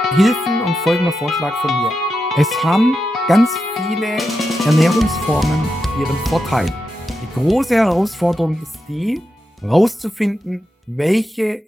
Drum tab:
HH |----------------|----------------|----------------|x-o-x-o-x-o-x-o-|
SD |----------------|----------------|--------oooooooo|----o-------o---|
BD |----------------|----------------|----------------|o---o---o---o---|

HH |--o-x-o-x-o-x-o-|x-o-x-o-x-o-x-o-|x-o-x-o-x-o-x-o-|
SD |----o-------o---|----o-------o---|----o-------o---|
BD |o---o---o---o---|o---o---o---o---|o---o---o---o---|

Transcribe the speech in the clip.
Hilfen und folgender Vorschlag von mir. Es haben ganz viele Ernährungsformen ihren Vorteil. Die große Herausforderung ist die, rauszufinden, welche